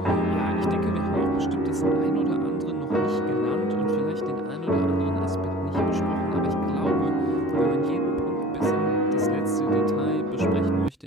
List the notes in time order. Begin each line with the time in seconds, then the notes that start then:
0.05 F2 G#3 C4 D#4
0.10 G4
0.62 F2 G#3 C4 D#4
0.67 G4
1.12 D#3 A#3 C#4 F4
1.16 F#4
1.82 D#3 A#3 C#4 F4
1.87 F#4
2.90 G#2 A#3 B3 D#4
2.95 F#4
3.48 G#4
3.62 B4
3.85 A#4
4.21 F#4
4.67 F#2 A3 C#4 E4
4.72 G#4
5.75 F2 G#3 C4 D#4
5.79 G4
6.33 F2 G#3 C4 D#4
6.37 G4
6.82 D#3 A#3 C#4 F4
6.86 F#4
7.53 D#3 A#3 C#4 F4
7.58 F#4
7.64 G#4
8.60 G#2 A#3 B3 D#4
8.65 F#4
9.18 G#2 A#3 B3 D#4
9.22 F4
9.67 G#2 A#3 B3 D#4
9.72 F#4
10.39 F#2 G#3 C#4 E4
10.44 A3 G#4